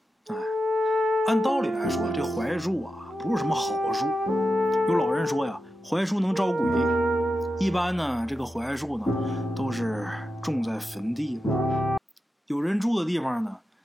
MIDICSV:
0, 0, Header, 1, 3, 480
1, 0, Start_track
1, 0, Key_signature, -1, "major"
1, 0, Tempo, 1207243
1, 732, Time_signature, 4, 2, 24, 8
1, 2174, Tempo, 1197605
1, 4783, End_track
2, 0, Start_track
2, 0, Title_t, "Flugelhorn"
2, 0, Program_c, 0, 56
2, 115, Note_on_c, 0, 69, 82
2, 590, Note_on_c, 0, 65, 65
2, 596, Note_off_c, 0, 69, 0
2, 1064, Note_off_c, 0, 65, 0
2, 1224, Note_on_c, 0, 67, 64
2, 1705, Note_on_c, 0, 69, 85
2, 1711, Note_off_c, 0, 67, 0
2, 2181, Note_off_c, 0, 69, 0
2, 2514, Note_on_c, 0, 70, 84
2, 3129, Note_off_c, 0, 70, 0
2, 4601, Note_on_c, 0, 67, 86
2, 4783, Note_off_c, 0, 67, 0
2, 4783, End_track
3, 0, Start_track
3, 0, Title_t, "Grand piano"
3, 0, Program_c, 1, 0
3, 731, Note_on_c, 1, 41, 38
3, 732, Note_on_c, 1, 53, 34
3, 735, Note_on_c, 1, 64, 35
3, 739, Note_on_c, 1, 67, 43
3, 803, Control_c, 1, 64, 127
3, 1694, Note_on_c, 1, 55, 33
3, 1698, Note_on_c, 1, 60, 30
3, 1702, Note_on_c, 1, 65, 30
3, 1706, Note_on_c, 1, 72, 38
3, 2639, Note_on_c, 1, 40, 42
3, 2652, Note_on_c, 1, 52, 41
3, 2657, Note_off_c, 1, 55, 0
3, 2658, Note_off_c, 1, 41, 0
3, 2659, Note_off_c, 1, 53, 0
3, 2660, Note_off_c, 1, 60, 0
3, 2660, Note_off_c, 1, 64, 0
3, 2661, Note_off_c, 1, 65, 0
3, 2661, Note_on_c, 1, 58, 41
3, 2662, Note_off_c, 1, 67, 0
3, 2663, Note_off_c, 1, 72, 0
3, 2663, Control_c, 1, 64, 0
3, 2671, Note_on_c, 1, 62, 40
3, 2682, Note_on_c, 1, 67, 48
3, 2728, Control_c, 1, 64, 127
3, 3611, Note_off_c, 1, 40, 0
3, 3614, Note_off_c, 1, 67, 0
3, 3614, Note_on_c, 1, 45, 47
3, 3616, Note_on_c, 1, 53, 43
3, 3617, Note_off_c, 1, 52, 0
3, 3617, Note_on_c, 1, 60, 40
3, 3617, Note_on_c, 1, 61, 42
3, 3620, Note_on_c, 1, 67, 47
3, 3622, Note_off_c, 1, 58, 0
3, 3626, Control_c, 1, 64, 0
3, 3627, Note_off_c, 1, 62, 0
3, 3691, Control_c, 1, 64, 127
3, 4567, Note_off_c, 1, 45, 0
3, 4569, Note_on_c, 1, 38, 42
3, 4573, Note_off_c, 1, 53, 0
3, 4573, Note_on_c, 1, 45, 42
3, 4576, Note_off_c, 1, 60, 0
3, 4577, Note_off_c, 1, 61, 0
3, 4578, Note_off_c, 1, 67, 0
3, 4579, Note_on_c, 1, 53, 40
3, 4582, Note_on_c, 1, 60, 42
3, 4583, Control_c, 1, 64, 0
3, 4584, Note_on_c, 1, 64, 42
3, 4592, Note_on_c, 1, 67, 46
3, 4659, Control_c, 1, 64, 127
3, 4783, Note_off_c, 1, 38, 0
3, 4783, Note_off_c, 1, 45, 0
3, 4783, Note_off_c, 1, 53, 0
3, 4783, Note_off_c, 1, 60, 0
3, 4783, Note_off_c, 1, 64, 0
3, 4783, Note_off_c, 1, 67, 0
3, 4783, End_track
0, 0, End_of_file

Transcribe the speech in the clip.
哎，按道理来说，这槐树啊不是什么好树。有老人说呀，槐树能招鬼。一般呢，这个槐树呢都是种在坟地的，有人住的地方呢，